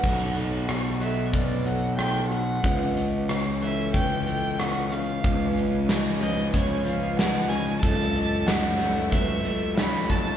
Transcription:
Already playing: F#5
0.03 B1 A4, kick, crash
0.36 closed hi-hat
0.68 B2, cross-stick, closed hi-hat
1.00 F#3 A4 E5, closed hi-hat
1.33 B2 B4 D5, kick, closed hi-hat
1.66 F#3 A4 F#5, closed hi-hat
1.97 A3 G5, cross-stick, closed hi-hat
2.29 B2 F#5, closed hi-hat
2.62 C#2 B4, kick, closed hi-hat
2.97 closed hi-hat
3.29 C#3, cross-stick, closed hi-hat
3.61 E3 A4 E5, closed hi-hat
3.93 C#3 B4 G5, kick, closed hi-hat
4.26 E3 A4 G5, closed hi-hat
4.59 B3 F#5, cross-stick, closed hi-hat
4.92 C#3 F5, closed hi-hat
5.23 C#2 C#4 G#4 B4 G#5, kick, closed hi-hat
5.57 closed hi-hat
5.89 C#3, snare, closed hi-hat
6.21 F3 B4 D#5, closed hi-hat
6.53 C#3 C#5, kick, closed hi-hat
6.84 F3 B4 F5, closed hi-hat
7.17 G#3 F#5, snare, closed hi-hat
7.48 C#3 G#5, closed hi-hat
7.82 C#2 F#2 F#4 A4 E5 A5, kick, closed hi-hat
8.16 closed hi-hat
8.47 F#3 F#5, snare, closed hi-hat
8.79 A3 A4, closed hi-hat
9.11 F#3 B4 E5, kick, closed hi-hat
9.44 A3 A4, closed hi-hat
9.76 C#4 B5, snare, closed hi-hat
10.10 F#3 A5, kick, closed hi-hat

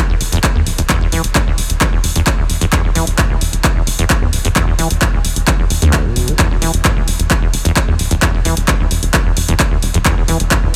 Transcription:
0.09 E1 E2
0.21 E1, open hi-hat
0.32 E1 E2, closed hi-hat
0.44 kick, clap, closed hi-hat
0.55 D2 E2
0.66 D1, open hi-hat
0.78 D1 E2, closed hi-hat
0.89 E2, kick, clap, closed hi-hat
1.01 E1 E2
1.12 E1 E3, open hi-hat
1.24 E1, closed hi-hat
1.35 G2, kick, clap, closed hi-hat
1.47 E1 D2
1.58 E1, open hi-hat
1.70 E1, closed hi-hat
1.81 E3, kick, clap, closed hi-hat
1.93 E1 E2
2.04 E1, open hi-hat
2.16 E1 E2, closed hi-hat
2.27 kick, clap, closed hi-hat
2.38 E1 D2
2.50 E1, open hi-hat
2.61 D1 E2, closed hi-hat
2.72 E2, kick, clap, closed hi-hat
2.84 E1 E2
2.95 E1 E3, open hi-hat
3.07 E1, closed hi-hat
3.18 G2, kick, clap, closed hi-hat
3.30 E1 D2
3.41 E1, open hi-hat
3.53 E1, closed hi-hat
3.64 E3, kick, clap, closed hi-hat
3.76 E1 E2
3.87 E1, open hi-hat
3.99 E1 E2, closed hi-hat
4.10 kick, clap, closed hi-hat
4.22 D2 E2
4.33 D1, open hi-hat
4.45 D1 E2, closed hi-hat
4.56 E2, kick, clap, closed hi-hat
4.67 E1 E2
4.79 E1 E3, open hi-hat
4.91 E1, closed hi-hat
5.02 G2, kick, clap, closed hi-hat
5.13 E1 D2
5.25 E1, open hi-hat
5.36 E1, closed hi-hat
5.47 E3, kick, clap, closed hi-hat
5.59 E1 E2
5.70 E1, open hi-hat
5.82 D2 E2, closed hi-hat
5.93 kick, clap, closed hi-hat
6.05 F1 B2
6.16 E1, open hi-hat
6.28 E1 E3, closed hi-hat
6.39 E2, kick, clap, closed hi-hat
6.51 E1 E2
6.62 E1 E3, open hi-hat
6.74 E1, closed hi-hat
6.85 G2, kick, clap, closed hi-hat
6.96 E1 D2
7.08 E1, open hi-hat
7.19 E1, closed hi-hat
7.30 E3, kick, clap, closed hi-hat
7.42 E1 E2
7.54 E1, open hi-hat
7.65 E1 E2, closed hi-hat
7.76 kick, clap, closed hi-hat
7.88 D2 E2
7.99 D1, open hi-hat
8.11 D1 E2, closed hi-hat
8.22 E2, kick, clap, closed hi-hat
8.34 E1 E2
8.45 E1 E3, open hi-hat
8.57 E1, closed hi-hat
8.68 G2, kick, clap, closed hi-hat
8.80 E1 D2
8.91 E1, open hi-hat
9.03 E1, closed hi-hat
9.14 E3, kick, clap, closed hi-hat
9.26 E1 E2
9.37 E1, open hi-hat
9.48 E1 E2, closed hi-hat
9.60 kick, clap, closed hi-hat
9.71 E1 D2
9.82 E1, open hi-hat
9.94 D1 E2, closed hi-hat
10.05 E2, kick, clap, closed hi-hat, riser
10.17 E1 E2
10.28 E1 E3, open hi-hat
10.40 E1, closed hi-hat
10.51 G2, kick, clap, closed hi-hat
10.63 E1 D2

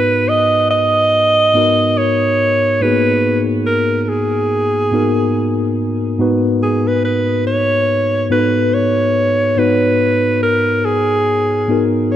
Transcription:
Already playing: G#2 B3 D#4 F#4 A#4 B4
0.29 D#5
0.71 D#5
1.54 G#2 B3 D#4 F#4 A#4
1.98 C#5
2.81 G#2 A#3 D#4 F#4 G#4 B4
2.88 B3
3.66 A#4
4.03 A#4
4.09 G#4
4.92 G#2 B3 D#4 F#4 A#4
6.18 G#2 B3 D#4 F#4 B4
6.63 G#4
6.87 B4
7.05 B4
7.47 C#5
8.30 G#2 B3 D#4 F#4 A4 B4
8.39 B4
8.74 C#5
9.57 G#2 B3 D#4 F#4 B4 C#5
10.43 A#4
10.85 G#4
11.68 G#2 B3 D#4 F#4 A#4
12.12 C#5

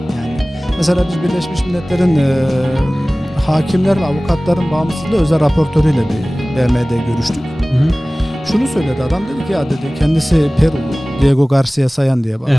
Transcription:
Already playing: F#4
0.08 D#2 D#3 A#3 D#4 F#4, muted clean electric guitar stroke, snare, open hi-hat
0.24 A#3 C#4 D#4 F#4
0.39 C#2 D#5, muted overdriven electric guitar stroke, kick
0.55 A#3 D#4 F#4
0.63 B4
0.68 D#2, muted clean electric guitar stroke, kick, open hi-hat
0.72 C#5
0.83 A#3 D#4 F#4, muted clean electric guitar stroke
0.98 D#2 D#3 A#3 D#4 F#4, kick
1.13 A#3 C#4 D#4 F#4
1.28 D#2 D#3 A#3 D#4 F#4 A#4, snare, open hi-hat
1.43 A#3 C#4 D#4 F#4
1.58 F#1 F#2 C#3 F#3 A#3 C#4 F#4, kick
1.88 F#1 F#2 C#3 F#3 A#3 C#4 F#4 G#4, open hi-hat
2.03 muted clean electric guitar stroke
2.17 F#3 A#3 C#4 F#4 G#4
2.48 F#1 F#2 C#3 F#3 A#3 C#4 F#4, muted clean electric guitar stroke, snare, open hi-hat
2.63 F#3 A#3 C#4 F#4 G#4
2.77 F#1 B4, muted overdriven electric guitar stroke, kick
2.93 F#3 A#3 C#4 F#4
3.08 F#1 C#5, muted clean electric guitar stroke, kick, open hi-hat
3.23 F#3 A#3 C#4 F#4, muted clean electric guitar stroke
3.38 F#3 A#3 C#4 F#4, kick
3.54 F#3 A#3 C#4 F#4 G#4
3.68 F#1 F#2 C#3 F#3 A#3 C#4 F#4, snare, open hi-hat
3.83 F#3 A#3 C#4 F#4 G#4
3.98 F#1 F#3 A#3 C#4 F#4 G#4
4.28 F#1 F#2 C#3 F#3 A#3 C#4 F#4 A#4, kick, open hi-hat
4.46 muted clean electric guitar stroke
4.58 F#1 F#3 A#3 C#4 F#4 G#4
4.88 F#1 F#2 C#3 F#3 A#3 C#4 F#4 C#5, muted clean electric guitar stroke, snare, open hi-hat
5.04 F#3 A#3 C#4 F#4 G#4
5.19 D#2, muted overdriven electric guitar stroke, kick
5.34 F#3 A#3 C#4 F#4
5.49 F#1 A#4, muted clean electric guitar stroke, kick, open hi-hat
5.64 F#3 A#3 C#4 F#4, muted clean electric guitar stroke
5.79 F#1 F#3 A#3 C#4 F#4, kick
5.94 F#3 A#3 C#4 F#4 G#4
6.08 F#1 F#2 C#3 F#3 A#3 C#4 F#4, snare, open hi-hat
6.23 F#3 A#3 C#4 F#4 G#4
6.39 D2 F#3 A#3 C#4 F#4 G#4
6.69 D#2 D#3 A#3 D#4 F#4 A#4, kick, open hi-hat
6.84 muted clean electric guitar stroke
6.99 D#3 A#3 C#4 D#4 F#4
7.29 D#2 D#3 A#3 D#4 F#4, muted clean electric guitar stroke, snare, open hi-hat
7.44 A#3 C#4 D#4 F#4
7.59 D#2 D#5, muted overdriven electric guitar stroke, kick
7.75 A#3 D#4 F#4
7.89 D#2 C#5, muted clean electric guitar stroke, kick, open hi-hat
8.05 A#3 D#4 F#4, muted clean electric guitar stroke
8.20 D#3 A#3 D#4 F#4, kick
8.34 A#3 C#4 D#4 F#4
8.49 D#2 D#3 A#3 D#4 F#4 A#4, snare, open hi-hat
8.64 C#4 D#4 F#4
8.69 A#3
8.80 D#2 D#3 A#3 D#4 F#4 G#4
9.10 D#2 D#3 A#3 D#4 F#4 A#4, kick, open hi-hat
9.25 muted clean electric guitar stroke
9.40 D#2 D#3 A#3 C#4 D#4 F#4
9.70 D#2 D#3 A#3 D#4 F#4, muted clean electric guitar stroke, snare, open hi-hat
9.86 A#3 C#4 D#4 F#4
10.01 C#2 D#5, muted overdriven electric guitar stroke, kick
10.16 A#3 D#4 F#4
10.31 D#2 C#5, muted clean electric guitar stroke, kick, open hi-hat
10.45 A#3 D#4 F#4, muted clean electric guitar stroke
10.60 D#2 D#3 A#3 D#4 F#4, kick
10.76 A#3 C#4 D#4 F#4
10.90 C2 D#3 A#3 D#4 F#4, snare, open hi-hat
10.94 C#5
11.05 A#3 C#4 D#4 F#4
11.21 C#2 C#3 F3 G#3 C#4 F4 A#4, kick

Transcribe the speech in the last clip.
Yani mesela biz Birleşmiş Milletler'in e, hakimler ve avukatların bağımsızlığı özel raportörüyle bir BM'de görüştük. Hı hı. Şunu söyledi adam dedi ki ya dedi kendisi Perulu Diego Garcia Sayan diye bir adam.